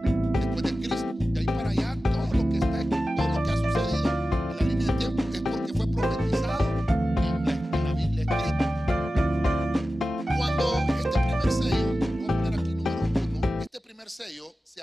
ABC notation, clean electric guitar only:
X:1
M:4/4
L:1/8
Q:"Swing 16ths" 1/4=106
K:Am
V:1 name="Clean electric guitar"
z [E,A,CG] z [E,A,CG] z [E,A,CG] z [E,A,CG] | z [F,A,CF] z [F,A,CF] z [F,A,CF] z [F,A,CF] | z [E,A,CG] z [E,A,CG] z [E,A,CG] z [E,A,CG] | z [F,A,CF] z [F,A,CF] z [F,A,CF] z [F,A,CF] |
z [F,A,CF] z [F,A,CF] z [F,A,CF] z [F,A,CF] | z [E,A,CG] z [E,A,CG] z [E,A,CG] z [E,A,CG] |]